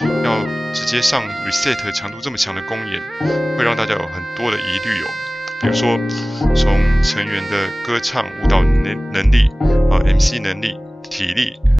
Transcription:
0.00 felt piano D#3 A#3
0.05 felt piano F4 F#4, muted trumpet F5
0.10 felt piano C5
0.14 felt piano G4
0.46 muted trumpet D#5
1.26 muted trumpet F5
2.46 muted trumpet G4
3.11 muted trumpet A#4
3.20 felt piano D#3 C#4
3.25 felt piano F4 G#4, muted trumpet C5
3.30 felt piano C5
4.06 muted trumpet C5
5.62 felt piano A#2 G#3 A#3 C#4, muted trumpet G4
5.67 felt piano C5
5.71 felt piano D4
6.41 sub bass D#1, felt piano D#3 A#3
6.45 felt piano F4 G4, muted trumpet G4
6.50 felt piano C5
7.11 muted trumpet C5
7.26 muted trumpet A#4
7.91 muted trumpet G4
8.06 muted trumpet G4
8.43 sub bass F1, felt piano D#3 A#3 F4 G4
8.48 felt piano A#4
9.24 sub bass G1
9.60 sub bass D#1, felt piano D#3 C#4
9.65 felt piano F4 G#4
9.70 felt piano C5
10.03 sub bass F1
11.63 sub bass F1

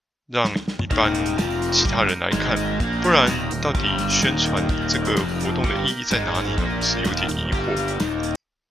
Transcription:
0.45 snare
0.56 snare
0.68 snare
0.79 mid tom
0.89 picked electric bass D#1, overdriven electric guitar D#2 D#3, transistor combo organ A#3 D#4 G4 A#4, kick, closed hi-hat, tambourine
1.04 tambourine
1.14 closed hi-hat, tambourine
1.26 closed hi-hat, tambourine
1.38 picked electric bass F1, overdriven electric guitar F2 F3, snare, closed hi-hat, tambourine
1.50 tambourine
1.62 closed hi-hat, tambourine
1.75 tambourine
1.85 picked electric bass G1, overdriven electric guitar G2 G3, kick, closed hi-hat
1.98 tambourine
2.09 muted overdriven electric guitar stroke, muted picked electric bass stroke, closed hi-hat, tambourine
2.32 picked electric bass G#1, overdriven electric guitar G#2 G#3, snare, closed hi-hat, tambourine
2.56 closed hi-hat, tambourine
2.79 picked electric bass A#1, overdriven electric guitar A#2 A#3, kick, closed hi-hat, tambourine
2.93 tambourine
3.04 closed hi-hat, tambourine
3.17 tambourine
3.26 picked electric bass D#1, overdriven electric guitar D#2 D#3, snare, closed hi-hat, tambourine
3.40 tambourine
3.51 picked electric bass D#1, overdriven electric guitar D#2, closed hi-hat, tambourine
3.62 tambourine
3.75 picked electric bass G1, overdriven electric guitar G2 G3, kick, closed hi-hat
3.87 tambourine
3.98 snare, closed hi-hat, tambourine
4.10 closed hi-hat
4.21 picked electric bass D#1, overdriven electric guitar D#2 D#3, snare, closed hi-hat, tambourine
4.46 closed hi-hat
4.57 closed hi-hat
4.69 picked electric bass D#1, overdriven electric guitar D#2 D#3, kick, closed hi-hat, tambourine
4.82 tambourine
4.93 closed hi-hat, tambourine
5.05 closed hi-hat
5.17 picked electric bass F1, overdriven electric guitar F2 F3, snare, closed hi-hat, tambourine
5.28 tambourine
5.39 closed hi-hat, tambourine
5.52 tambourine
5.63 picked electric bass G1, overdriven electric guitar G2 G3, kick, closed hi-hat
5.76 tambourine
5.87 muted picked electric bass stroke, muted overdriven electric guitar stroke, closed hi-hat, tambourine
6.11 picked electric bass G#1, overdriven electric guitar G#2 G#3, snare, closed hi-hat, tambourine
6.35 closed hi-hat, tambourine
6.58 picked electric bass A#1, overdriven electric guitar A#2 A#3, kick, closed hi-hat, tambourine
6.70 tambourine
6.81 closed hi-hat, tambourine
6.94 tambourine
7.05 picked electric bass D#1, overdriven electric guitar D#2 D#3, snare, closed hi-hat, tambourine
7.17 tambourine
7.28 picked electric bass D#1, overdriven electric guitar D#2, closed hi-hat, tambourine
7.52 picked electric bass G1, overdriven electric guitar G2 G3, kick, closed hi-hat, tambourine
7.64 tambourine
7.77 snare, closed hi-hat, tambourine
7.88 closed hi-hat, tambourine
7.99 picked electric bass D#1, overdriven electric guitar D#2 D#3, snare, closed hi-hat, tambourine
8.11 tambourine
8.23 closed hi-hat

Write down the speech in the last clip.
让一般其他人来看。不然，到底宣传这个活动的意义在哪里呢？我是有点疑惑。